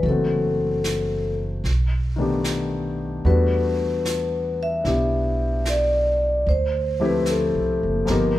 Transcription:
0.00 F#1 E3 F#3, brush sweep
0.05 A3 C4 A4
0.11 F#4
0.84 snare, hi-hat pedal
1.64 B1, brush sweep, snare
2.16 D#3 A3 B3 D4
2.21 G4
2.44 snare, hi-hat pedal
3.25 E2 G3 A3 B3 D4 F#4 B4, brush sweep
4.05 snare, hi-hat pedal
4.63 E5
4.84 B1 B3 D4 E4 G4, brush sweep, snare
5.65 snare, hi-hat pedal
5.69 D5
6.46 D2 C5, brush sweep
7.00 F3 A3 C4 E4 G4
7.05 B4
7.26 snare, hi-hat pedal
7.30 A4
7.55 C2
7.83 F#1
8.05 G1 F3 A#3 B3 D#4, brush sweep, snare
8.10 G4 A#4

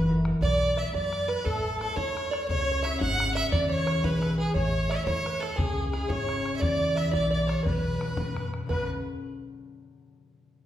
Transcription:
Already playing: F#1 F#3 A3 A4 B4 C#5
0.08 E4 F#4 A#4, bodhran
0.25 E4 F#4 A#4, bodhran
0.41 B1 B3 D5, bodhran
0.75 F#4 B4 D5 E5, bodhran
0.93 F#2 F#4 B4 D5, bodhran
1.08 D5
1.13 bodhran
1.19 D5
1.28 B4, bodhran
1.44 A1 A3 A4, bodhran
1.80 E4 A4 C#5, bodhran
1.96 E2 E4 A4 C#5, bodhran
2.17 bodhran
2.31 D5, bodhran
2.47 C#2 C#3 C#5, bodhran
2.61 C#5
2.72 C#5
2.83 C#4 E4 G#4 E5, bodhran
2.98 G#1 C#4 E4 F#5, bodhran
3.02 G#4 F#5
3.20 bodhran
3.35 E5, bodhran
3.51 E2 E3 D5, bodhran
3.69 C#5
3.87 B3 E4 G#4 C#5, bodhran
4.04 B1 B3 E4 G#4 B4, bodhran
4.22 A4, bodhran
4.38 G#4
4.54 A1 A3 C#5, bodhran
4.89 E4 A4 C#5 E5, bodhran
5.05 E2 E4 C#5, bodhran
5.09 A4 C#5
5.26 B4, bodhran
5.40 A4, bodhran
5.56 C#2 G#4, bodhran
5.60 C#3
5.91 C#4 E4 G#4, bodhran
6.08 G#1 C#4 E4 G#4 C#5, bodhran
6.29 bodhran
6.46 bodhran
6.56 D5 E5
6.61 E2 E3 D5, bodhran
6.95 B3 E4 G#4 E5, bodhran
7.11 B1 B3 E4 D5, bodhran
7.16 G#4
7.31 D5
7.47 C#5, bodhran
7.60 B4 C#5
7.66 B1 B2 B4, bodhran
8.01 B3 D4 F#4, bodhran
8.17 F#2 B3 D4 F#4, bodhran
8.36 bodhran
8.54 bodhran
8.67 B1 F#2 F#3 B3 B4, bodhran
8.71 D3 F#4

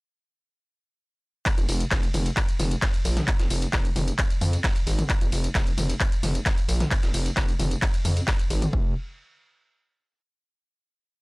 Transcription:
1.46 kick, clap, closed hi-hat, ride, tambourine
1.58 F1, closed hi-hat, tambourine
1.69 F1, closed hi-hat, open hi-hat, tambourine
1.80 closed hi-hat, tambourine
1.91 F1, kick, snare, clap, closed hi-hat, ride, tambourine
2.03 closed hi-hat, tambourine
2.14 F1, closed hi-hat, open hi-hat, mid tom, tambourine
2.26 closed hi-hat, tambourine
2.37 kick, clap, closed hi-hat, ride, tambourine
2.49 closed hi-hat, tambourine
2.60 F1, snare, closed hi-hat, open hi-hat, mid tom, tambourine
2.71 closed hi-hat, tambourine
2.82 kick, snare, clap, closed hi-hat, ride, tambourine
2.94 closed hi-hat, tambourine
3.05 A#1, closed hi-hat, open hi-hat, tambourine
3.17 snare, closed hi-hat, mid tom, tambourine
3.28 kick, clap, closed hi-hat, ride, tambourine
3.39 F1, snare, closed hi-hat, tambourine
3.50 F1, closed hi-hat, open hi-hat, tambourine
3.62 closed hi-hat, tambourine
3.73 F1, kick, snare, clap, closed hi-hat, ride, tambourine
3.85 closed hi-hat, tambourine
3.96 F1, closed hi-hat, open hi-hat, mid tom, tambourine
4.08 closed hi-hat, tambourine
4.19 kick, clap, closed hi-hat, ride, tambourine
4.30 closed hi-hat, tambourine
4.41 F2, closed hi-hat, open hi-hat, mid tom, tambourine
4.53 closed hi-hat, tambourine
4.64 kick, snare, clap, closed hi-hat, open hi-hat, ride, tambourine
4.76 closed hi-hat, tambourine
4.87 G#1, closed hi-hat, open hi-hat, tambourine
4.99 closed hi-hat, mid tom, tambourine
5.10 kick, clap, closed hi-hat, ride, tambourine
5.21 F1, closed hi-hat, tambourine
5.32 F1, closed hi-hat, open hi-hat, tambourine
5.44 closed hi-hat, tambourine
5.55 F1, kick, snare, clap, closed hi-hat, ride, tambourine
5.67 closed hi-hat, tambourine
5.78 F1, closed hi-hat, open hi-hat, mid tom, tambourine
5.90 closed hi-hat, tambourine
6.00 kick, clap, closed hi-hat, ride, tambourine
6.12 closed hi-hat, tambourine
6.23 F1, snare, closed hi-hat, open hi-hat, mid tom, tambourine
6.35 closed hi-hat, tambourine
6.46 kick, snare, clap, closed hi-hat, ride, tambourine
6.58 closed hi-hat, tambourine
6.68 A#1, closed hi-hat, open hi-hat, tambourine
6.80 snare, closed hi-hat, mid tom, tambourine
6.91 kick, clap, closed hi-hat, ride, tambourine
7.03 F1, snare, closed hi-hat, tambourine
7.14 F1, closed hi-hat, open hi-hat, tambourine
7.26 closed hi-hat, tambourine
7.37 F1, kick, snare, clap, closed hi-hat, ride, tambourine
7.49 closed hi-hat, tambourine
7.59 F1, closed hi-hat, open hi-hat, mid tom, tambourine
7.71 closed hi-hat, tambourine
7.82 kick, clap, closed hi-hat, ride, tambourine
7.94 closed hi-hat, tambourine
8.05 F2, closed hi-hat, open hi-hat, mid tom, tambourine
8.17 closed hi-hat, tambourine
8.28 kick, snare, clap, closed hi-hat, open hi-hat, ride, tambourine
8.39 closed hi-hat, tambourine
8.50 G#1, closed hi-hat, open hi-hat, tambourine
8.62 closed hi-hat, mid tom, tambourine
8.73 F1, kick

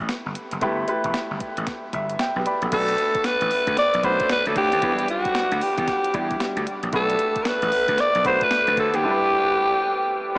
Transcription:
Already playing: A3 E4 G4 B4
0.09 muted slap bass stroke, snare, closed hi-hat
0.26 G1
0.35 closed hi-hat
0.51 F#1, closed hi-hat
0.61 G1 A3 E4 G4 B4, kick, closed hi-hat
0.88 A3 E4 G4 B4, closed hi-hat
1.04 E1, kick, closed hi-hat
1.14 snare, closed hi-hat
1.31 G1
1.40 kick, closed hi-hat
1.57 A1, closed hi-hat
1.67 kick, snare, closed hi-hat
1.93 G1 E5, kick, closed hi-hat
2.10 closed hi-hat
2.19 G5, muted slap bass stroke, snare, closed hi-hat
2.36 B1 G4 B4
2.46 B4 D5 B5, closed hi-hat
2.62 A#1 F#4 A4, closed hi-hat
2.72 B1 A3 D4 F#4 A4 B4, kick, closed hi-hat, crash
2.89 closed hi-hat
2.98 closed hi-hat
3.15 muted slap bass stroke, kick, closed hi-hat
3.24 B4, snare, closed hi-hat
3.41 A1, closed hi-hat
3.51 open hi-hat
3.67 D2, kick, closed hi-hat
3.77 D5, muted slap bass stroke, snare, closed hi-hat
3.94 B1, closed hi-hat
4.03 A3 C#4 F#4 B4 C5, kick, closed hi-hat
4.10 D4
4.20 kick, closed hi-hat
4.30 B4, snare, closed hi-hat
4.46 D2 A4, closed hi-hat
4.56 D2 G4, kick, closed hi-hat
4.72 D#2, closed hi-hat
4.82 E2 F#3 D4 E4 B4, kick, closed hi-hat
4.89 G3
4.99 closed hi-hat
5.08 F#4, closed hi-hat
5.25 muted slap bass stroke, kick, closed hi-hat
5.35 snare, closed hi-hat
5.51 D2, closed hi-hat
5.61 G4, open hi-hat
5.78 E2, kick, closed hi-hat
5.88 kick, snare, closed hi-hat
6.04 closed hi-hat
6.14 E2 G3 D4 E4 D5, kick, closed hi-hat
6.31 kick, closed hi-hat
6.40 muted slap bass stroke, snare, closed hi-hat
6.56 D2, closed hi-hat
6.67 closed hi-hat
6.83 A#1, closed hi-hat
6.93 B1 A3 D4 F#4 A4 B4, kick, closed hi-hat
7.10 closed hi-hat
7.19 closed hi-hat
7.36 muted slap bass stroke, kick, closed hi-hat
7.42 A#4, snare, closed hi-hat
7.48 B4
7.62 A1, closed hi-hat
7.72 open hi-hat
7.88 D2, kick, closed hi-hat
7.98 D5, muted slap bass stroke, snare, closed hi-hat
8.15 B1, closed hi-hat
8.24 A3 D4 F#4 B4 C5, kick, closed hi-hat
8.41 B4, kick, closed hi-hat
8.51 snare, closed hi-hat
8.67 D2, closed hi-hat
8.77 D2 A4, kick, closed hi-hat
8.94 D#2 G4, closed hi-hat
9.04 G3 D4 E4 A4
9.11 B4

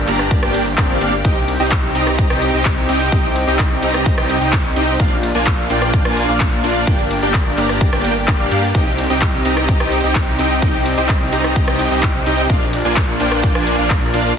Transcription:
Already playing: A#3 D4 G4
0.07 G1 A#3 D4 G4 D5 A#5, clap, open hi-hat, ride
0.19 cross-stick, closed hi-hat
0.31 kick, closed hi-hat, swell
0.43 G1 A#3 D4 G4 D5 G5, cross-stick, closed hi-hat
0.54 open hi-hat, ride
0.66 closed hi-hat
0.78 G1 A#3 D4 G4 D5 G5, kick, clap, closed hi-hat
0.90 G1 A#3 D4 G4 D5 F5, closed hi-hat
1.01 G1 A#3 D4 G4 D5 F5, open hi-hat, ride
1.13 closed hi-hat
1.25 C2 C3 C4 D#4 G4 D#5 G5, kick, closed hi-hat
1.37 closed hi-hat
1.48 open hi-hat, ride
1.60 C2 C4 D#4 G4 D#5 G5, closed hi-hat
1.72 kick, clap, closed hi-hat
1.83 closed hi-hat
1.95 C2 C4 D#4 G4 D#5 A#5, open hi-hat, ride
2.07 cross-stick, closed hi-hat
2.18 kick, closed hi-hat
2.30 C2 C4 D#4 G4 D#5 G5, cross-stick, closed hi-hat
2.42 open hi-hat, ride
2.54 C2 C4 D#4 G4 D#5 G5, closed hi-hat
2.65 kick, clap, closed hi-hat
2.77 closed hi-hat
2.89 C2 C4 D#4 G4 D#5 G5, open hi-hat, ride
3.01 closed hi-hat
3.12 C2 C4 D#4 G4 D#5 G5, kick, closed hi-hat
3.24 open hi-hat
3.36 open hi-hat, ride
3.47 C2 C4 D#4 G4 D#5 G5, closed hi-hat
3.59 kick, clap, closed hi-hat
3.71 closed hi-hat
3.82 C2 C4 D#4 G4 D#5 A#5, open hi-hat, ride
3.94 cross-stick, closed hi-hat
4.06 kick, closed hi-hat
4.18 C2 C4 D#4 G4 D#5 G5, cross-stick, closed hi-hat
4.29 open hi-hat, ride
4.41 C2 C4 D#4 G4 D#5 G5, closed hi-hat
4.53 kick, clap, closed hi-hat
4.65 closed hi-hat
4.76 C2 C4 D#4 G4 D#5 G5, open hi-hat, ride
4.88 closed hi-hat
5.00 A#1 A#3 D4 F4 D5 F5, kick, closed hi-hat
5.12 closed hi-hat
5.23 open hi-hat, ride
5.35 A#1 A#3 D4 F4 D5 G#5, closed hi-hat
5.47 kick, clap, closed hi-hat
5.58 closed hi-hat
5.70 A#1 A#3 D4 F4 D5 G5, open hi-hat, ride
5.82 cross-stick, closed hi-hat
5.93 kick, closed hi-hat
6.05 A#1 A#3 D4 F4 D5 G#5, cross-stick, closed hi-hat
6.17 open hi-hat, ride
6.29 A#1 A#3 D4 F4 D5 F5, closed hi-hat
6.40 kick, clap, closed hi-hat
6.52 closed hi-hat
6.64 A#1 A#3 D4 F4 D5 F5, open hi-hat, ride
6.76 closed hi-hat
6.87 G1 A#3 D4 G4 D5 G5, kick, closed hi-hat
6.99 open hi-hat
7.11 open hi-hat, ride
7.22 G1 A#3 D4 G4 D5 G5, closed hi-hat
7.34 kick, clap, closed hi-hat
7.46 closed hi-hat
7.58 G1 A#3 D4 G4 D5 A#5, clap, open hi-hat, ride
7.69 cross-stick, closed hi-hat
7.81 kick, closed hi-hat
7.93 G1 A#3 D4 G4 D5 G5, cross-stick, closed hi-hat
8.04 open hi-hat, ride
8.16 closed hi-hat
8.28 G1 A#3 D4 G4 D5 G5, kick, clap, closed hi-hat
8.40 G1 A#3 D4 G4 D5 F5, closed hi-hat
8.51 G2 A#3 D4 G4 D5 F5, open hi-hat, ride
8.63 closed hi-hat
8.75 C2 C3 C4 D#4 G4 D#5 G5, kick, closed hi-hat
8.87 closed hi-hat
8.98 open hi-hat, ride
9.10 C2 C4 D#4 G4 D#5 G5, closed hi-hat
9.22 kick, clap, closed hi-hat
9.33 closed hi-hat
9.45 C2 C4 D#4 G4 D#5 A#5, open hi-hat, ride
9.57 cross-stick, closed hi-hat
9.68 kick, closed hi-hat
9.80 C2 C4 D#4 G4 D#5 G5, cross-stick, closed hi-hat
9.92 open hi-hat, ride
10.04 C2 C4 D#4 G4 D#5 G5, closed hi-hat
10.15 kick, clap, closed hi-hat
10.27 closed hi-hat
10.39 C2 C4 D#4 G4 D#5 G5, open hi-hat, ride
10.51 closed hi-hat
10.62 C2 C4 D#4 G4 D#5 G5, kick, closed hi-hat
10.74 open hi-hat
10.86 open hi-hat, ride
10.97 C2 C4 D#4 G4 D#5 G5, closed hi-hat
11.09 kick, clap, closed hi-hat
11.21 closed hi-hat
11.33 C2 C4 D#4 G4 D#5 A#5, open hi-hat, ride
11.44 cross-stick, closed hi-hat
11.56 kick, closed hi-hat
11.68 C2 C4 D#4 G4 D#5 G5, cross-stick, closed hi-hat
11.79 open hi-hat, ride
11.91 C2 C4 D#4 G4 D#5 G5, closed hi-hat
12.03 kick, clap, closed hi-hat
12.15 closed hi-hat
12.26 C2 C4 D#4 G4 D#5 G5, open hi-hat, ride
12.38 closed hi-hat
12.50 A#1 F3 A#3 D4 F4 D5 F5, kick, closed hi-hat
12.61 closed hi-hat
12.73 open hi-hat, ride
12.85 A#1 A#3 D4 F4 D5 G#5, closed hi-hat
12.97 kick, clap, closed hi-hat
13.08 closed hi-hat
13.20 A#1 A#3 D4 F4 D5 G5, open hi-hat, ride
13.32 cross-stick, closed hi-hat
13.43 kick, closed hi-hat
13.55 A#1 A#3 D4 F4 D5 G#5, cross-stick, closed hi-hat
13.67 open hi-hat, ride
13.79 A#1 A#3 D4 F4 D5 F5, closed hi-hat
13.90 kick, clap, closed hi-hat
14.02 closed hi-hat
14.14 A#1 A#3 D4 F4 D5 F5, open hi-hat, ride
14.25 closed hi-hat

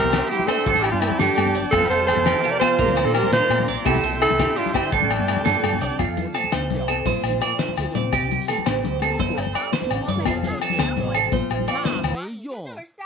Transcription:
Already playing: E3 C4 E4 G4 A#4 E5 G5 C6
0.04 C2, high conga, low conga
0.13 G4, snare, closed hi-hat, low agogo
0.30 G2 E4 G4, closed hi-hat
0.39 low conga
0.47 D4 G4 A4 C5, closed hi-hat, high conga, low conga, low agogo
0.66 G1 G2 C4 A4 D5 A5, kick, closed hi-hat
0.74 A1 D4, low conga
0.82 D4 E4 G4, muted clean electric guitar stroke, closed hi-hat, low agogo
0.91 G2 D4 F4, high conga
1.01 G3 C4 E4, closed hi-hat, low agogo
1.10 low conga
1.19 G2 D4 G4 A4, snare, closed hi-hat
1.36 G2 D4, closed hi-hat, high conga, low agogo
1.46 low conga
1.55 G1 D4 D5, closed hi-hat
1.71 F1 F2 C4 F4 A4 F5, kick, closed hi-hat, high conga, low conga, low agogo
1.82 low conga
1.89 F1 A4 C5, closed hi-hat
2.06 F3 A4 C5, snare, closed hi-hat, low agogo
2.16 F1, high conga, low conga
2.26 G4 A4, snare, closed hi-hat, low agogo
2.43 C3 F4 G4, closed hi-hat, low conga
2.51 A#4 D5
2.59 F4 A4 C5, closed hi-hat, high conga, low conga, low agogo
2.79 A#1 A#2 C4 A#4 D5 A#5 C6, kick, closed hi-hat
2.88 D2, low conga
2.96 D4 C5, closed hi-hat, low agogo
3.04 A#2 F4 A4, high conga
3.14 F3 G4 A#4, closed hi-hat, low agogo
3.24 low conga
3.31 G2 A#2 F4 A#4 C5, snare, closed hi-hat
3.50 A2 A#2, closed hi-hat, high conga, low agogo
3.59 low conga
3.68 A#1 A#2 D5, closed hi-hat
3.85 C2 C3 E4 G4 A4 E5 G5, muted steel-string acoustic guitar stroke, kick, closed hi-hat, high conga, low agogo
3.95 low conga
4.03 C2 E4, closed hi-hat, low conga
4.13 low conga
4.21 E3 E4 A4, closed hi-hat, low agogo
4.30 C2, high conga, low conga
4.39 G4, kick, snare, closed hi-hat, low agogo
4.56 G2 D4 E4 F4 G4, closed hi-hat
4.66 low conga
4.74 E4 G4 C5, kick, closed hi-hat, high conga, low agogo
4.85 C4 E4
4.92 G1 G2 A3 D4 A4 D5 A5, kick, closed hi-hat
5.02 A1, low conga
5.10 A4, closed hi-hat, low agogo
5.19 G2, high conga
5.28 G3, closed hi-hat, low agogo
5.37 low conga
5.45 G2 A4, snare, closed hi-hat
5.63 G2 D3 A4, closed hi-hat, high conga, low conga, low agogo
5.73 low conga
5.81 C2 A4 D5, closed hi-hat
5.99 F2 F4 A4, muted steel-string acoustic guitar stroke, kick, closed hi-hat, high conga, low agogo
6.08 F2
6.17 closed hi-hat, low conga
6.34 F3 A4, closed hi-hat, low agogo
6.44 low conga
6.52 D2 C5, snare, closed hi-hat, high conga, low agogo
6.70 C2 C3, closed hi-hat, low conga
6.88 C4 A4, closed hi-hat, low conga, low agogo
7.05 A#1 A#2 F4 C5, kick, closed hi-hat, high conga, low conga
7.23 A#1, closed hi-hat, low agogo
7.32 low conga
7.41 F3 D5, closed hi-hat, low agogo
7.59 C5, snare, closed hi-hat, high conga
7.69 low conga
7.77 D2 F2, closed hi-hat, low agogo
7.95 A#2 C4 D5, closed hi-hat, low conga
8.04 low conga
8.12 C2 C3 G4, kick, closed hi-hat, high conga, low agogo
8.22 C2
8.31 closed hi-hat, low conga
8.48 E3 A4, snare, closed hi-hat, low agogo
8.58 low conga
8.66 A1 C5, snare, closed hi-hat, high conga, low agogo
8.83 D2 G2, closed hi-hat, low conga
9.02 C4 A4, closed hi-hat, low agogo
9.19 G1 G2 A4 C5, kick, closed hi-hat, high conga, low conga
9.37 G1, closed hi-hat, low agogo
9.46 low conga
9.55 G3 D5, closed hi-hat, low conga, low agogo
9.73 C5, snare, closed hi-hat, high conga
9.82 low conga
9.91 A1 D3, closed hi-hat, low conga, low agogo
10.08 G2 D4 D5, closed hi-hat, low conga
10.17 low conga
10.25 F1 F2 F4 A4, kick, closed hi-hat, high conga, low agogo
10.35 F1
10.43 closed hi-hat, low conga
10.61 F3 A4, closed hi-hat, low agogo
10.70 low conga
10.79 D2 C5, snare, closed hi-hat, high conga, low agogo
10.96 A1 C3, closed hi-hat, low conga
11.14 C4 A4, closed hi-hat, low agogo
11.32 A#1 A#2 F4 C5, kick, closed hi-hat, high conga, low conga
11.50 A#1, closed hi-hat, low agogo
11.59 low conga
11.68 F3 D5, closed hi-hat, low conga, low agogo
11.85 G2 C5, snare, closed hi-hat, high conga
11.95 low conga
12.03 D2 A2, closed hi-hat, low agogo

